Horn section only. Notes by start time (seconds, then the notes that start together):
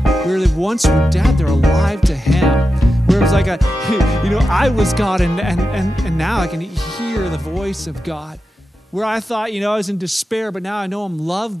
3.61 D#3 C4 G4
4.24 F3 C#4 F4
4.40 C3 G#3 D#4
4.80 D#3 C4 G4
5.19 D#3 C4 G#4
5.58 C3 F4 G#4
6.77 D#3 C#4 G4
7.40 F3 C#4 F4
7.56 A#2 G3 D#4
7.96 D#3 C#4 G4
8.35 G3 D#4 A#4
8.75 D#3 G4 C#5
9.14 G3 D#4 A#4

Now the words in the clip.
Where they once were dead, they're alive to Him. Where it was like a, you know, I was God and, and, and, and now I can hear the voice of God where I thought, you know, I was in despair, but now I know I'm loved